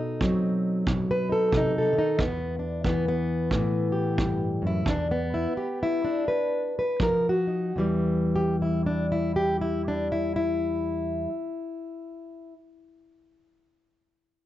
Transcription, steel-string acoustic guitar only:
0.00 0.86 B2 medium
0.00 1.28 D#4 soft
0.00 1.09 A4 soft
0.22 1.93 F#3 medium
0.22 2.17 C4 soft
0.87 2.16 B2 medium
1.11 1.32 B4 medium
1.29 1.54 D#4 soft
1.29 1.76 A4 medium
1.53 1.93 C3 medium
1.57 1.97 D#4 medium
1.78 2.21 A4 medium
1.93 2.19 D#3 medium
1.99 2.20 D#4 medium
2.18 3.51 E2 medium
2.18 2.59 B3 medium
2.59 2.85 D4 soft
2.85 3.49 E3 medium
2.85 3.07 B3 medium
3.08 4.42 B3 medium
3.52 4.88 A2 medium
3.52 4.85 E3 soft
3.92 4.64 G4 soft
4.17 4.60 G2 medium
4.62 4.87 F#2 medium
4.67 4.88 E4 medium
4.87 5.46 E2 medium
4.87 5.11 D4 medium
5.11 6.04 B3 medium
5.34 5.57 E4 medium
5.57 5.81 G4 medium
5.83 6.28 E4 medium
6.05 6.72 D4 medium
6.28 6.76 B4 medium
6.79 7.02 B4 medium
7.01 7.72 F3 medium
7.01 7.26 A#4 medium
7.29 7.77 F#4 medium
7.47 7.73 D#4 soft
7.76 11.26 E2 medium
7.76 11.28 E3 medium
7.76 11.29 G3 medium
8.36 8.55 G4 medium
8.62 8.81 E4 medium
8.86 9.06 D4 medium
9.12 9.31 E4 medium
9.36 9.56 G4 medium
9.61 9.81 E4 medium
9.88 10.07 D4 medium
10.12 10.32 E4 medium
10.36 12.53 E4 medium

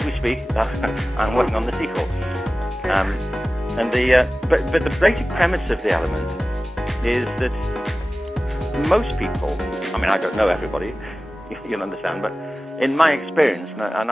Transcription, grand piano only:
0.50 0.77 C#3 medium
0.50 0.77 C#4 medium
0.50 0.77 F#4 medium
0.50 0.77 G#4 medium
0.50 0.77 B4 medium
0.87 1.22 C#3 medium
0.87 1.22 C#4 medium
0.87 1.22 F#4 medium
0.87 1.22 G#4 medium
0.87 1.22 B4 loud
1.36 1.63 F#3 medium
1.36 1.63 C#4 medium
1.36 1.63 F4 medium
1.36 1.63 F#4 medium
1.36 1.63 G#4 medium
1.72 2.19 F#3 medium
1.72 2.19 C#4 medium
1.72 2.19 F4 medium
1.72 2.19 F#4 medium
1.72 2.19 A#4 loud
2.22 2.33 C#4 medium
2.22 2.33 F4 medium
2.22 2.33 F#4 medium
2.22 2.33 C#5 medium
2.35 2.45 C#4 medium
2.35 2.45 F4 medium
2.35 2.45 F#4 medium
2.35 2.45 A#4 medium
2.46 2.64 G#3 medium
2.46 2.64 D#4 medium
2.46 2.64 F#4 medium
2.46 2.64 G#4 medium
2.46 2.64 B4 loud
2.84 3.30 G#3 medium
2.84 3.30 D#4 medium
2.84 3.30 F#4 medium
2.84 3.30 G#4 medium
2.84 3.30 B4 loud
3.33 3.79 G#3 medium
3.33 3.79 D#4 medium
3.33 3.79 F#4 medium
3.33 3.79 G#4 medium
3.33 3.79 B4 loud
3.82 3.99 G#3 medium
3.82 3.99 D#4 medium
3.82 3.99 F#4 medium
3.82 3.99 G#4 medium
3.82 3.99 B4 loud
4.43 4.70 C#3 medium
4.43 4.70 C#4 medium
4.43 4.70 F#4 medium
4.43 4.70 G#4 medium
4.43 4.70 B4 medium
4.81 5.15 C#3 medium
4.81 5.15 C#4 medium
4.81 5.15 F#4 medium
4.81 5.15 G#4 medium
4.81 5.15 B4 loud
5.30 5.57 F#3 medium
5.30 5.57 C#4 medium
5.30 5.57 F4 medium
5.30 5.57 F#4 medium
5.30 5.57 G#4 medium
5.90 6.02 F#3 medium
5.90 6.02 C#4 medium
5.90 6.02 F4 medium
5.90 6.02 F#4 medium
5.90 6.02 C#5 medium
6.04 6.37 F#3 medium
6.04 6.37 C#4 medium
6.04 6.37 F4 medium
6.04 6.37 F#4 medium
6.04 6.37 A#4 medium
6.40 6.57 G#3 loud
6.40 6.57 D#4 medium
6.40 6.57 F#4 medium
6.40 6.57 G#4 medium
6.40 6.57 B4 loud
6.77 7.23 G#3 medium
6.77 7.23 D#4 medium
6.77 7.23 F#4 medium
6.77 7.23 G#4 medium
6.77 7.23 B4 loud
7.26 7.73 G#3 loud
7.26 7.73 D#4 medium
7.26 7.73 F#4 medium
7.26 7.73 G#4 medium
7.26 7.73 B4 loud
7.76 7.92 G#3 medium
7.76 7.92 D#4 medium
7.76 7.92 F#4 medium
7.76 7.92 G#4 medium
7.76 7.92 B4 loud
8.36 8.64 C#3 medium
8.36 8.64 C#4 medium
8.36 8.64 F#4 medium
8.36 8.64 G#4 medium
8.36 8.64 B4 medium
8.74 9.09 C#3 medium
8.74 9.09 C#4 medium
8.74 9.09 F#4 medium
8.74 9.09 G#4 medium
8.74 9.09 B4 loud
9.23 9.50 F#3 medium
9.23 9.50 C#4 medium
9.23 9.50 F4 medium
9.23 9.50 F#4 medium
9.23 9.50 G#4 medium
9.59 10.06 F#3 medium
9.59 10.06 C#4 medium
9.59 10.06 F4 medium
9.59 10.06 F#4 medium
9.59 10.06 A#4 loud
10.08 10.20 C#4 medium
10.08 10.20 F4 medium
10.08 10.20 F#4 medium
10.08 10.20 C#5 medium
10.22 10.31 C#4 medium
10.22 10.31 F4 medium
10.22 10.31 F#4 medium
10.22 10.31 A#4 medium
10.33 12.03 G#3 medium
10.33 12.03 D#4 medium
10.33 12.03 F#4 medium
10.33 12.03 G#4 medium
10.33 12.03 B4 medium
12.05 13.01 C#3 medium
12.05 13.01 C#4 medium
12.05 13.01 F#4 medium
12.05 13.01 G#4 medium
12.05 13.01 B4 medium
13.04 14.04 F#3 medium
13.04 14.04 C#4 medium
13.04 14.04 F4 medium
13.04 14.04 F#4 medium
13.04 14.04 A#4 medium

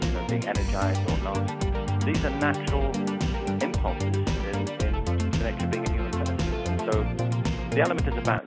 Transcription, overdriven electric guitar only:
0.02 0.12 A#3 medium
0.15 0.25 A#4 medium
0.28 0.35 A#3 medium
0.41 0.48 A#3 loud
0.55 0.65 G3 medium
0.68 0.72 A#3 medium
0.81 0.88 A#3 medium
0.95 1.01 G3 medium
1.08 1.18 G3 medium
1.21 1.28 G3 medium
1.34 1.39 D4 medium
1.48 1.52 G3 medium
1.61 1.68 G3 medium
1.74 1.84 G3 loud
1.87 1.94 A#3 medium
2.01 2.05 G3 medium
2.14 2.24 G3 medium
2.28 2.38 G4 medium
2.41 2.48 G3 medium
2.54 2.61 G3 loud
2.67 2.77 G3 medium
2.81 2.85 A#3 medium
2.94 3.01 A#3 medium
3.07 3.14 G3 medium
3.21 3.31 G3 medium
3.34 3.41 G3 medium
3.47 3.51 D4 medium
3.60 3.64 G3 medium
3.74 3.80 G3 medium
3.87 3.97 G3 loud
4.00 4.07 A#3 medium
4.14 4.18 G3 medium
4.27 4.37 G3 medium
4.40 4.50 G4 medium
4.53 4.60 G3 medium
4.67 4.73 G3 loud
4.80 4.90 F3 medium
4.93 4.97 A3 medium
5.06 5.13 A3 medium
5.20 5.26 F3 medium
5.33 5.43 F3 medium
5.46 5.53 F3 medium
5.59 5.63 C4 medium
5.73 5.77 F3 medium
5.86 5.93 F3 medium
5.99 6.09 F3 loud
6.13 6.19 A3 medium
6.26 6.30 F3 medium
6.39 6.49 F3 medium
6.53 6.63 F4 medium
6.66 6.72 F3 medium
6.79 6.86 F3 loud
6.92 7.02 A#3 medium
7.06 7.10 D4 medium
7.19 7.25 D4 medium
7.32 7.39 A#3 medium
7.45 7.55 A#3 medium
7.59 7.65 A#3 medium
7.72 7.76 F4 medium
7.85 7.89 A#3 medium
7.99 8.05 A#3 medium
8.12 8.22 A#3 medium
8.25 8.29 A#3 medium

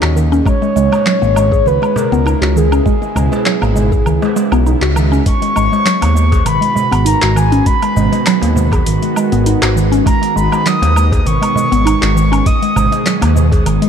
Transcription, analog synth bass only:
0.03 0.41 D#2 medium
0.76 0.88 C#2 loud
1.22 1.61 G#1 medium
1.66 1.78 C#2 medium
2.12 2.35 C#2 medium
2.42 2.81 C#2 medium
3.16 3.28 C#2 loud
3.62 4.01 G#1 medium
4.06 4.18 C#2 medium
4.52 4.75 B1 loud
4.82 5.21 C#2 medium
5.57 5.69 G#1 loud
6.03 6.41 D#2 medium
6.46 6.58 G#1 medium
6.92 7.15 G#1 medium
7.22 7.61 G#1 medium
7.96 8.08 G#1 loud
8.42 8.81 D#2 medium
8.86 8.98 G#1 medium
9.32 9.55 G#1 medium
9.62 10.01 G#1 medium
10.36 10.48 G#1 loud
10.82 11.21 D#2 medium
11.26 11.38 G#1 medium
11.72 11.95 G#1 medium
12.02 12.41 G#1 medium
12.76 12.88 G#1 loud
13.22 13.61 D#2 medium
13.66 13.78 G#1 medium

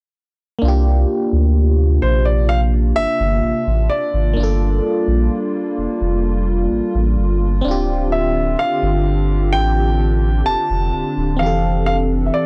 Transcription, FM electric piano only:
0.59 4.31 A#3 medium
0.59 4.33 D4 medium
0.65 4.35 F4 medium
0.65 4.36 G4 medium
4.33 7.60 A#3 medium
4.33 7.61 D4 medium
4.40 7.63 F4 medium
4.40 7.64 A4 medium
7.61 11.34 C4 medium
7.61 11.36 D4 medium
7.68 11.38 F4 medium
7.68 11.39 G4 medium
11.37 12.45 E3 medium
11.37 12.45 C4 medium
11.43 12.45 G4 medium
11.43 12.45 A4 medium

